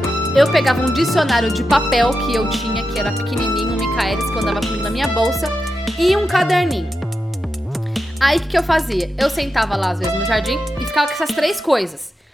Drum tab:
HH |x-x-x-x-x-x-x-x-|x-x-x-x-----x-x-|x-x-x-x-x-x-x-o-|x-x-x-x-----x-x-|
SD |-----------ro---|--------o-------|-----------ro---|--------o-------|

HH |x-x-x-x-x-x-x-x-|x-x-x-x-----x-x-|x-x-x-x-x-x-x-o-|
SD |------------o---|--------o-------|------------o---|